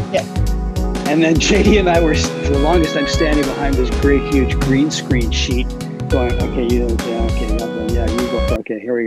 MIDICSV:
0, 0, Header, 1, 6, 480
1, 0, Start_track
1, 0, Tempo, 594059
1, 1335, Time_signature, 4, 2, 24, 8
1, 6916, End_track
2, 0, Start_track
2, 0, Title_t, "Alto saxophone"
2, 0, Program_c, 0, 65
2, 0, Note_on_c, 0, 68, 90
2, 141, Note_off_c, 0, 68, 0
2, 1583, Note_on_c, 0, 71, 112
2, 2062, Note_on_c, 0, 73, 124
2, 2075, Note_off_c, 0, 71, 0
2, 2778, Note_off_c, 0, 73, 0
2, 2785, Note_on_c, 0, 70, 99
2, 3024, Note_on_c, 0, 68, 93
2, 3036, Note_off_c, 0, 70, 0
2, 3979, Note_off_c, 0, 68, 0
2, 4944, Note_on_c, 0, 71, 124
2, 5387, Note_off_c, 0, 71, 0
2, 5667, Note_on_c, 0, 73, 84
2, 6059, Note_on_c, 0, 75, 87
2, 6071, Note_off_c, 0, 73, 0
2, 6138, Note_off_c, 0, 75, 0
2, 6143, Note_on_c, 0, 71, 98
2, 6539, Note_on_c, 0, 73, 105
2, 6551, Note_off_c, 0, 71, 0
2, 6865, Note_on_c, 0, 75, 108
2, 6877, Note_off_c, 0, 73, 0
2, 6916, Note_off_c, 0, 75, 0
2, 6916, End_track
3, 0, Start_track
3, 0, Title_t, "Tine electric piano"
3, 0, Program_c, 1, 4
3, 0, Control_c, 1, 64, 127
3, 0, Note_on_c, 1, 54, 74
3, 0, Note_on_c, 1, 59, 67
3, 0, Note_on_c, 1, 63, 67
3, 0, Note_on_c, 1, 68, 74
3, 589, Note_off_c, 1, 54, 0
3, 592, Note_off_c, 1, 59, 0
3, 595, Note_off_c, 1, 63, 0
3, 599, Note_off_c, 1, 68, 0
3, 617, Note_on_c, 1, 54, 61
3, 619, Note_on_c, 1, 59, 61
3, 622, Note_on_c, 1, 63, 54
3, 627, Note_on_c, 1, 67, 52
3, 679, Note_on_c, 1, 68, 68
3, 688, Note_off_c, 1, 67, 0
3, 1329, Note_off_c, 1, 59, 0
3, 1333, Note_on_c, 1, 52, 82
3, 1336, Note_off_c, 1, 54, 0
3, 1338, Note_off_c, 1, 63, 0
3, 1339, Note_on_c, 1, 59, 77
3, 1343, Note_off_c, 1, 68, 0
3, 1345, Note_on_c, 1, 61, 79
3, 1347, Control_c, 1, 64, 0
3, 1353, Note_on_c, 1, 68, 85
3, 1494, Control_c, 1, 64, 127
3, 3221, Note_off_c, 1, 52, 0
3, 3225, Note_off_c, 1, 59, 0
3, 3227, Note_off_c, 1, 61, 0
3, 3231, Note_off_c, 1, 68, 0
3, 3249, Note_on_c, 1, 52, 69
3, 3255, Note_on_c, 1, 59, 66
3, 3262, Note_on_c, 1, 61, 67
3, 3269, Note_on_c, 1, 68, 79
3, 5139, Note_off_c, 1, 52, 0
3, 5143, Note_off_c, 1, 59, 0
3, 5146, Note_off_c, 1, 61, 0
3, 5150, Note_off_c, 1, 68, 0
3, 5168, Note_on_c, 1, 54, 68
3, 5175, Note_on_c, 1, 59, 65
3, 5181, Note_on_c, 1, 63, 67
3, 5184, Control_c, 1, 64, 0
3, 5188, Note_on_c, 1, 68, 75
3, 5332, Control_c, 1, 64, 127
3, 6916, Note_off_c, 1, 54, 0
3, 6916, Note_off_c, 1, 59, 0
3, 6916, Note_off_c, 1, 63, 0
3, 6916, Note_off_c, 1, 68, 0
3, 6916, End_track
4, 0, Start_track
4, 0, Title_t, "Analog synth pad"
4, 0, Program_c, 2, 89
4, 0, Note_on_c, 2, 51, 79
4, 0, Note_on_c, 2, 54, 75
4, 0, Note_on_c, 2, 56, 69
4, 0, Note_on_c, 2, 59, 68
4, 0, Note_on_c, 2, 66, 90
4, 1302, Note_off_c, 2, 51, 0
4, 1302, Note_off_c, 2, 54, 0
4, 1302, Note_off_c, 2, 66, 0
4, 1340, Note_on_c, 2, 49, 76
4, 1340, Note_on_c, 2, 52, 72
4, 1340, Note_on_c, 2, 64, 80
4, 3238, Note_off_c, 2, 64, 0
4, 3254, Note_on_c, 2, 66, 83
4, 5145, Note_off_c, 2, 49, 0
4, 5145, Note_off_c, 2, 52, 0
4, 5171, Note_on_c, 2, 51, 80
4, 5172, Note_on_c, 2, 54, 70
4, 6916, Note_off_c, 2, 51, 0
4, 6916, Note_off_c, 2, 54, 0
4, 6916, Note_off_c, 2, 56, 0
4, 6916, Note_off_c, 2, 59, 0
4, 6916, Note_off_c, 2, 66, 0
4, 6916, End_track
5, 0, Start_track
5, 0, Title_t, "Analog synth bass"
5, 0, Program_c, 3, 38
5, 134, Note_on_c, 3, 44, 51
5, 196, Note_off_c, 3, 44, 0
5, 291, Note_on_c, 3, 44, 93
5, 354, Note_off_c, 3, 44, 0
5, 378, Note_on_c, 3, 32, 105
5, 556, Note_off_c, 3, 32, 0
5, 1096, Note_on_c, 3, 32, 97
5, 1211, Note_off_c, 3, 32, 0
5, 1248, Note_on_c, 3, 36, 89
5, 1313, Note_off_c, 3, 36, 0
5, 1336, Note_on_c, 3, 37, 113
5, 1451, Note_off_c, 3, 37, 0
5, 1732, Note_on_c, 3, 40, 86
5, 1795, Note_off_c, 3, 40, 0
5, 1970, Note_on_c, 3, 39, 90
5, 2034, Note_off_c, 3, 39, 0
5, 2212, Note_on_c, 3, 37, 101
5, 2275, Note_off_c, 3, 37, 0
5, 2451, Note_on_c, 3, 32, 50
5, 2485, Note_off_c, 3, 32, 0
5, 2533, Note_on_c, 3, 32, 108
5, 2713, Note_off_c, 3, 32, 0
5, 2778, Note_on_c, 3, 28, 46
5, 2839, Note_off_c, 3, 28, 0
5, 2931, Note_on_c, 3, 28, 85
5, 2994, Note_off_c, 3, 28, 0
5, 3171, Note_on_c, 3, 36, 82
5, 3234, Note_off_c, 3, 36, 0
5, 3254, Note_on_c, 3, 37, 108
5, 3370, Note_off_c, 3, 37, 0
5, 3495, Note_on_c, 3, 37, 97
5, 3610, Note_off_c, 3, 37, 0
5, 3733, Note_on_c, 3, 49, 103
5, 3849, Note_off_c, 3, 49, 0
5, 3975, Note_on_c, 3, 49, 47
5, 4037, Note_off_c, 3, 49, 0
5, 4127, Note_on_c, 3, 49, 105
5, 4192, Note_off_c, 3, 49, 0
5, 4216, Note_on_c, 3, 37, 102
5, 4395, Note_off_c, 3, 37, 0
5, 4936, Note_on_c, 3, 37, 99
5, 5050, Note_off_c, 3, 37, 0
5, 5087, Note_on_c, 3, 31, 85
5, 5152, Note_off_c, 3, 31, 0
5, 5174, Note_on_c, 3, 32, 104
5, 5289, Note_off_c, 3, 32, 0
5, 5569, Note_on_c, 3, 37, 90
5, 5633, Note_off_c, 3, 37, 0
5, 5808, Note_on_c, 3, 35, 88
5, 5873, Note_off_c, 3, 35, 0
5, 6048, Note_on_c, 3, 32, 99
5, 6112, Note_off_c, 3, 32, 0
5, 6291, Note_on_c, 3, 39, 53
5, 6325, Note_off_c, 3, 39, 0
5, 6373, Note_on_c, 3, 39, 99
5, 6553, Note_off_c, 3, 39, 0
5, 6615, Note_on_c, 3, 35, 48
5, 6677, Note_off_c, 3, 35, 0
5, 6769, Note_on_c, 3, 35, 87
5, 6833, Note_off_c, 3, 35, 0
5, 6916, End_track
6, 0, Start_track
6, 0, Title_t, "Drums"
6, 138, Note_on_c, 9, 46, 71
6, 219, Note_off_c, 9, 46, 0
6, 290, Note_on_c, 9, 36, 99
6, 291, Note_on_c, 9, 42, 59
6, 371, Note_off_c, 9, 36, 0
6, 371, Note_off_c, 9, 42, 0
6, 376, Note_on_c, 9, 42, 80
6, 377, Note_on_c, 9, 54, 66
6, 457, Note_off_c, 9, 42, 0
6, 458, Note_off_c, 9, 54, 0
6, 615, Note_on_c, 9, 36, 89
6, 617, Note_on_c, 9, 42, 70
6, 617, Note_on_c, 9, 54, 61
6, 696, Note_off_c, 9, 36, 0
6, 697, Note_off_c, 9, 54, 0
6, 698, Note_off_c, 9, 42, 0
6, 768, Note_on_c, 9, 42, 47
6, 769, Note_on_c, 9, 38, 67
6, 848, Note_off_c, 9, 42, 0
6, 850, Note_off_c, 9, 38, 0
6, 854, Note_on_c, 9, 42, 84
6, 855, Note_on_c, 9, 54, 101
6, 856, Note_on_c, 9, 38, 126
6, 859, Note_on_c, 9, 39, 96
6, 935, Note_off_c, 9, 42, 0
6, 936, Note_off_c, 9, 54, 0
6, 937, Note_off_c, 9, 38, 0
6, 939, Note_off_c, 9, 39, 0
6, 1093, Note_on_c, 9, 54, 64
6, 1096, Note_on_c, 9, 36, 94
6, 1096, Note_on_c, 9, 42, 71
6, 1174, Note_off_c, 9, 54, 0
6, 1177, Note_off_c, 9, 36, 0
6, 1177, Note_off_c, 9, 42, 0
6, 1250, Note_on_c, 9, 38, 76
6, 1250, Note_on_c, 9, 42, 50
6, 1330, Note_off_c, 9, 42, 0
6, 1331, Note_off_c, 9, 38, 0
6, 1333, Note_on_c, 9, 42, 57
6, 1334, Note_on_c, 9, 54, 65
6, 1335, Note_on_c, 9, 36, 103
6, 1414, Note_off_c, 9, 42, 0
6, 1414, Note_off_c, 9, 54, 0
6, 1416, Note_off_c, 9, 36, 0
6, 1572, Note_on_c, 9, 42, 75
6, 1573, Note_on_c, 9, 54, 68
6, 1577, Note_on_c, 9, 36, 92
6, 1652, Note_off_c, 9, 42, 0
6, 1654, Note_off_c, 9, 54, 0
6, 1658, Note_off_c, 9, 36, 0
6, 1729, Note_on_c, 9, 42, 51
6, 1810, Note_off_c, 9, 42, 0
6, 1811, Note_on_c, 9, 54, 83
6, 1812, Note_on_c, 9, 42, 66
6, 1813, Note_on_c, 9, 38, 110
6, 1815, Note_on_c, 9, 39, 76
6, 1892, Note_off_c, 9, 54, 0
6, 1893, Note_off_c, 9, 38, 0
6, 1893, Note_off_c, 9, 42, 0
6, 1896, Note_off_c, 9, 39, 0
6, 2052, Note_on_c, 9, 36, 102
6, 2053, Note_on_c, 9, 46, 72
6, 2133, Note_off_c, 9, 36, 0
6, 2133, Note_off_c, 9, 46, 0
6, 2208, Note_on_c, 9, 42, 56
6, 2288, Note_off_c, 9, 42, 0
6, 2293, Note_on_c, 9, 42, 92
6, 2293, Note_on_c, 9, 54, 65
6, 2374, Note_off_c, 9, 42, 0
6, 2374, Note_off_c, 9, 54, 0
6, 2533, Note_on_c, 9, 36, 88
6, 2533, Note_on_c, 9, 42, 72
6, 2533, Note_on_c, 9, 54, 60
6, 2614, Note_off_c, 9, 36, 0
6, 2614, Note_off_c, 9, 42, 0
6, 2614, Note_off_c, 9, 54, 0
6, 2686, Note_on_c, 9, 42, 43
6, 2687, Note_on_c, 9, 38, 71
6, 2766, Note_off_c, 9, 42, 0
6, 2768, Note_off_c, 9, 38, 0
6, 2772, Note_on_c, 9, 42, 79
6, 2773, Note_on_c, 9, 38, 126
6, 2773, Note_on_c, 9, 54, 104
6, 2776, Note_on_c, 9, 39, 101
6, 2853, Note_off_c, 9, 42, 0
6, 2853, Note_off_c, 9, 54, 0
6, 2854, Note_off_c, 9, 38, 0
6, 2857, Note_off_c, 9, 39, 0
6, 3012, Note_on_c, 9, 54, 68
6, 3015, Note_on_c, 9, 36, 97
6, 3015, Note_on_c, 9, 42, 72
6, 3093, Note_off_c, 9, 54, 0
6, 3095, Note_off_c, 9, 36, 0
6, 3096, Note_off_c, 9, 42, 0
6, 3166, Note_on_c, 9, 42, 54
6, 3167, Note_on_c, 9, 38, 73
6, 3247, Note_off_c, 9, 42, 0
6, 3248, Note_off_c, 9, 38, 0
6, 3252, Note_on_c, 9, 42, 64
6, 3252, Note_on_c, 9, 54, 67
6, 3253, Note_on_c, 9, 36, 108
6, 3333, Note_off_c, 9, 42, 0
6, 3333, Note_off_c, 9, 54, 0
6, 3334, Note_off_c, 9, 36, 0
6, 3490, Note_on_c, 9, 42, 73
6, 3491, Note_on_c, 9, 54, 65
6, 3571, Note_off_c, 9, 42, 0
6, 3572, Note_off_c, 9, 54, 0
6, 3647, Note_on_c, 9, 36, 102
6, 3648, Note_on_c, 9, 42, 52
6, 3728, Note_off_c, 9, 36, 0
6, 3729, Note_off_c, 9, 42, 0
6, 3730, Note_on_c, 9, 54, 86
6, 3731, Note_on_c, 9, 38, 105
6, 3731, Note_on_c, 9, 42, 66
6, 3734, Note_on_c, 9, 39, 86
6, 3811, Note_off_c, 9, 42, 0
6, 3811, Note_off_c, 9, 54, 0
6, 3812, Note_off_c, 9, 38, 0
6, 3815, Note_off_c, 9, 39, 0
6, 3973, Note_on_c, 9, 46, 66
6, 4054, Note_off_c, 9, 46, 0
6, 4127, Note_on_c, 9, 36, 101
6, 4127, Note_on_c, 9, 42, 55
6, 4207, Note_off_c, 9, 42, 0
6, 4208, Note_off_c, 9, 36, 0
6, 4211, Note_on_c, 9, 42, 87
6, 4212, Note_on_c, 9, 54, 68
6, 4292, Note_off_c, 9, 42, 0
6, 4293, Note_off_c, 9, 54, 0
6, 4451, Note_on_c, 9, 42, 72
6, 4451, Note_on_c, 9, 54, 67
6, 4452, Note_on_c, 9, 36, 91
6, 4532, Note_off_c, 9, 42, 0
6, 4532, Note_off_c, 9, 54, 0
6, 4533, Note_off_c, 9, 36, 0
6, 4606, Note_on_c, 9, 42, 45
6, 4687, Note_off_c, 9, 42, 0
6, 4692, Note_on_c, 9, 42, 85
6, 4692, Note_on_c, 9, 48, 70
6, 4772, Note_off_c, 9, 48, 0
6, 4773, Note_off_c, 9, 42, 0
6, 4847, Note_on_c, 9, 47, 71
6, 4928, Note_off_c, 9, 47, 0
6, 4932, Note_on_c, 9, 45, 100
6, 4934, Note_on_c, 9, 42, 69
6, 5012, Note_off_c, 9, 45, 0
6, 5014, Note_off_c, 9, 42, 0
6, 5088, Note_on_c, 9, 42, 52
6, 5088, Note_on_c, 9, 43, 92
6, 5169, Note_off_c, 9, 42, 0
6, 5169, Note_off_c, 9, 43, 0
6, 5172, Note_on_c, 9, 42, 59
6, 5173, Note_on_c, 9, 36, 118
6, 5173, Note_on_c, 9, 54, 67
6, 5253, Note_off_c, 9, 42, 0
6, 5254, Note_off_c, 9, 36, 0
6, 5254, Note_off_c, 9, 54, 0
6, 5410, Note_on_c, 9, 42, 78
6, 5412, Note_on_c, 9, 54, 70
6, 5415, Note_on_c, 9, 36, 90
6, 5491, Note_off_c, 9, 42, 0
6, 5492, Note_off_c, 9, 54, 0
6, 5496, Note_off_c, 9, 36, 0
6, 5567, Note_on_c, 9, 42, 55
6, 5648, Note_off_c, 9, 42, 0
6, 5649, Note_on_c, 9, 54, 87
6, 5650, Note_on_c, 9, 42, 67
6, 5651, Note_on_c, 9, 38, 104
6, 5653, Note_on_c, 9, 39, 84
6, 5730, Note_off_c, 9, 54, 0
6, 5731, Note_off_c, 9, 38, 0
6, 5731, Note_off_c, 9, 42, 0
6, 5734, Note_off_c, 9, 39, 0
6, 5890, Note_on_c, 9, 36, 96
6, 5892, Note_on_c, 9, 46, 76
6, 5971, Note_off_c, 9, 36, 0
6, 5973, Note_off_c, 9, 46, 0
6, 6048, Note_on_c, 9, 42, 57
6, 6129, Note_off_c, 9, 42, 0
6, 6132, Note_on_c, 9, 42, 88
6, 6133, Note_on_c, 9, 54, 70
6, 6213, Note_off_c, 9, 42, 0
6, 6214, Note_off_c, 9, 54, 0
6, 6372, Note_on_c, 9, 36, 95
6, 6374, Note_on_c, 9, 42, 75
6, 6374, Note_on_c, 9, 54, 67
6, 6453, Note_off_c, 9, 36, 0
6, 6455, Note_off_c, 9, 42, 0
6, 6455, Note_off_c, 9, 54, 0
6, 6525, Note_on_c, 9, 42, 46
6, 6527, Note_on_c, 9, 38, 68
6, 6606, Note_off_c, 9, 42, 0
6, 6608, Note_off_c, 9, 38, 0
6, 6614, Note_on_c, 9, 42, 87
6, 6614, Note_on_c, 9, 54, 101
6, 6615, Note_on_c, 9, 38, 126
6, 6618, Note_on_c, 9, 39, 97
6, 6694, Note_off_c, 9, 42, 0
6, 6695, Note_off_c, 9, 54, 0
6, 6696, Note_off_c, 9, 38, 0
6, 6699, Note_off_c, 9, 39, 0
6, 6852, Note_on_c, 9, 54, 64
6, 6855, Note_on_c, 9, 36, 94
6, 6856, Note_on_c, 9, 42, 74
6, 6916, Note_off_c, 9, 36, 0
6, 6916, Note_off_c, 9, 42, 0
6, 6916, Note_off_c, 9, 54, 0
6, 6916, End_track
0, 0, End_of_file